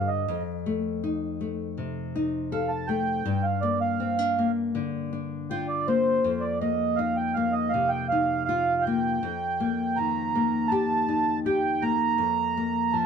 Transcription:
0.00 0.27 G2 medium
0.00 0.23 D3 medium
0.00 0.23 D4 soft
0.07 0.42 D#5 medium
0.28 3.25 F2 medium
0.66 1.39 A3 soft
1.04 2.14 D#4 medium
1.41 2.88 A3 medium
1.77 3.21 C3 medium
2.15 3.22 D#4 medium
2.52 3.21 A4 medium
2.52 2.71 F5 medium
2.68 2.88 A5 medium
2.87 3.21 A3 medium
2.87 3.45 G5 medium
3.25 6.19 G2 medium
3.43 3.63 F5 medium
3.61 4.38 A#3 medium
3.61 3.79 D5 medium
3.81 4.51 F5 medium
4.00 4.19 C4 soft
4.19 5.12 D4 soft
4.39 5.87 A#3 medium
4.75 6.19 D3 medium
5.13 6.19 D4 medium
5.51 8.48 F4 medium
5.51 5.67 G5 medium
5.68 5.87 D5 medium
5.88 6.61 A#3 medium
5.88 6.45 C5 medium
6.24 9.22 F2 medium
6.40 6.58 D5 medium
6.61 7.36 A#3 soft
6.61 6.99 D#5 medium
6.96 8.10 D#4 medium
6.96 7.16 F5 loud
7.17 7.36 G5 medium
7.34 8.85 A#3 medium
7.34 7.54 F5 medium
7.52 7.72 D#5 medium
7.69 7.90 F5 loud
7.74 9.18 C3 medium
7.89 8.07 G5 loud
8.08 9.18 D#4 medium
8.08 8.43 F5 medium
8.45 8.84 F5 medium
8.49 9.22 F4 medium
8.82 9.98 G5 medium
8.87 9.18 A#3 medium
9.23 12.17 F2 medium
9.60 10.35 A#3 medium
9.96 12.20 D#3 medium
9.96 10.73 A#5 loud
10.35 11.82 A#3 medium
10.68 11.45 G4 medium
10.68 11.40 A5 loud
11.08 12.15 D#4 medium
11.46 12.15 G4 medium
11.46 11.84 G5 loud
11.82 12.57 A#3 medium
11.82 12.97 A#5 loud
12.18 13.05 F2 medium
12.57 13.05 A#3 medium
12.93 13.05 F3 medium
12.93 13.05 A5 loud

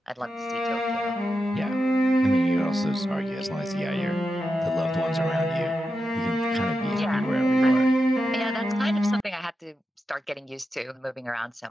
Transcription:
0.22 1.14 A#3 medium
1.19 1.65 G#3 soft
1.66 2.58 C4 medium
2.58 3.04 G#3 soft
3.03 3.94 G3 soft
3.97 4.42 F3 soft
4.41 5.94 E3 soft
5.92 6.80 A#3 medium
6.84 7.27 G#3 soft
7.25 8.16 C4 medium
8.16 8.62 A#3 medium
8.63 9.20 G#3 medium

